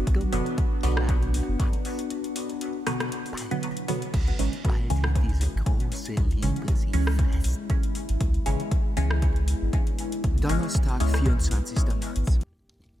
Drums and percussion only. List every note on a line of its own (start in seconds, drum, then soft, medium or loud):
0.07 kick loud
0.07 closed hi-hat medium
0.21 closed hi-hat soft
0.33 open hi-hat medium
0.46 closed hi-hat soft
0.58 kick loud
0.58 closed hi-hat medium
0.83 open hi-hat medium
0.97 cross-stick medium
1.09 kick loud
1.09 closed hi-hat medium
1.22 closed hi-hat soft
1.34 open hi-hat medium
1.60 kick loud
1.60 closed hi-hat medium
1.73 closed hi-hat soft
1.85 open hi-hat medium
1.99 closed hi-hat soft
2.10 closed hi-hat medium
2.24 closed hi-hat soft
2.36 open hi-hat medium
2.50 closed hi-hat soft
2.61 closed hi-hat medium
2.87 cross-stick medium
2.87 open hi-hat medium
3.00 cross-stick medium
3.00 closed hi-hat soft
3.12 closed hi-hat medium
3.26 open hi-hat soft
3.37 open hi-hat medium
3.51 closed hi-hat soft
3.63 closed hi-hat medium
3.77 closed hi-hat soft
3.88 open hi-hat medium
4.02 closed hi-hat soft
4.14 kick loud
4.14 closed hi-hat medium
4.14 crash loud
4.28 closed hi-hat soft
4.39 open hi-hat medium
4.53 closed hi-hat soft
4.65 kick loud
4.65 closed hi-hat medium
4.90 open hi-hat medium
5.04 cross-stick medium
5.15 kick loud
5.15 closed hi-hat medium
5.29 closed hi-hat soft
5.41 open hi-hat medium
5.66 kick loud
5.66 closed hi-hat medium
5.80 closed hi-hat soft
5.92 open hi-hat medium
6.05 closed hi-hat soft
6.17 kick loud
6.17 closed hi-hat medium
6.31 closed hi-hat soft
6.43 open hi-hat medium
6.56 closed hi-hat soft
6.68 kick loud
6.68 closed hi-hat medium
6.93 open hi-hat medium
7.07 cross-stick medium
7.19 kick loud
7.19 closed hi-hat medium
7.33 closed hi-hat soft
7.44 open hi-hat medium
7.70 kick loud
7.70 closed hi-hat medium
7.83 closed hi-hat soft
7.95 open hi-hat medium
8.09 closed hi-hat soft
8.21 kick loud
8.21 closed hi-hat medium
8.34 closed hi-hat soft
8.46 open hi-hat medium
8.60 closed hi-hat soft
8.71 kick loud
8.71 closed hi-hat medium
8.97 open hi-hat medium
9.11 cross-stick medium
9.22 kick loud
9.22 closed hi-hat medium
9.36 closed hi-hat soft
9.48 open hi-hat medium
9.73 kick loud
9.73 closed hi-hat medium
9.87 closed hi-hat soft
9.99 open hi-hat medium
10.12 closed hi-hat soft
10.24 kick loud
10.24 closed hi-hat medium
10.38 closed hi-hat soft
10.49 open hi-hat medium
10.63 closed hi-hat soft
10.75 kick loud
10.75 closed hi-hat medium
10.89 closed hi-hat soft
11.00 open hi-hat medium
11.14 cross-stick medium
11.26 kick loud
11.26 closed hi-hat medium
11.39 closed hi-hat soft
11.51 open hi-hat medium
11.76 kick loud
11.76 closed hi-hat medium
11.90 closed hi-hat soft
12.02 open hi-hat medium
12.16 closed hi-hat soft
12.27 kick loud
12.27 closed hi-hat medium